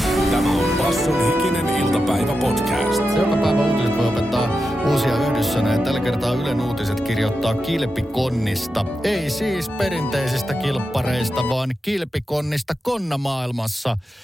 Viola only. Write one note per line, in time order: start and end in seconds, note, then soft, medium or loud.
0.04 0.58 D4 medium
0.56 1.65 E4 medium
1.65 2.18 D4 medium
2.19 2.72 B3 medium
2.73 3.82 G#3 medium
3.80 4.34 B3 medium
4.35 5.43 C#4 medium
5.45 6.61 B3 medium
6.59 7.10 C#4 medium
7.16 7.29 A4 medium
7.30 7.38 G4 medium
7.59 7.65 F#4 medium
7.73 7.81 E4 medium
8.02 8.10 D4 soft
8.30 8.57 E4 soft
8.58 8.85 F#4 medium
9.96 10.47 F#4 medium
10.50 11.52 A4 medium